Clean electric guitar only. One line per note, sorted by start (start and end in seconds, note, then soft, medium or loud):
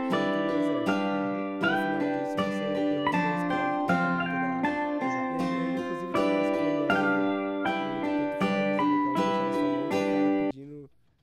0.00 0.11 C4 medium
0.12 0.86 E4 medium
0.88 1.61 D4 medium
1.63 2.00 E4 medium
2.01 2.75 D4 medium
3.14 3.87 D4 medium
3.89 4.63 C4 medium
4.63 5.01 D4 medium
5.02 5.75 C4 medium
6.14 6.88 E4 medium
6.90 7.63 D4 medium
7.65 8.02 E4 medium
8.03 8.77 D4 medium
9.15 9.89 E4 medium
9.91 10.51 D4 medium